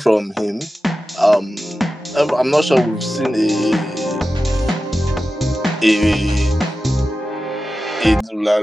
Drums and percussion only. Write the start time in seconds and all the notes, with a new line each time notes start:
0.37 kick, closed hi-hat
0.61 open hi-hat
0.75 closed hi-hat
0.85 kick, snare, closed hi-hat
1.09 open hi-hat
1.23 closed hi-hat
1.33 kick, closed hi-hat
1.57 open hi-hat
1.71 closed hi-hat
1.81 kick, snare, closed hi-hat
2.05 open hi-hat
2.19 open hi-hat
2.29 kick, closed hi-hat
2.53 open hi-hat
2.67 closed hi-hat
2.77 kick, snare, closed hi-hat
3.01 open hi-hat
3.15 closed hi-hat
3.25 kick, closed hi-hat
3.49 open hi-hat
3.63 closed hi-hat
3.73 kick, snare, closed hi-hat
3.97 open hi-hat
4.11 closed hi-hat
4.21 kick, closed hi-hat, tambourine
4.35 snare, tambourine
4.45 snare, open hi-hat, tambourine
4.59 closed hi-hat, tambourine
4.69 kick, snare, closed hi-hat, tambourine
4.83 tambourine
4.92 open hi-hat, tambourine
5.07 closed hi-hat, tambourine
5.17 kick, closed hi-hat, tambourine
5.31 tambourine
5.41 open hi-hat, tambourine
5.55 closed hi-hat, tambourine
5.65 kick, snare, closed hi-hat, tambourine
5.79 closed hi-hat, tambourine
5.89 open hi-hat, tambourine
6.03 open hi-hat, tambourine
6.13 kick, closed hi-hat, tambourine
6.27 snare, tambourine
6.37 open hi-hat, tambourine
6.51 closed hi-hat, tambourine
6.61 kick, snare, closed hi-hat, tambourine
6.75 tambourine
6.84 open hi-hat, tambourine
6.99 closed hi-hat, tambourine
8.05 kick, closed hi-hat, tambourine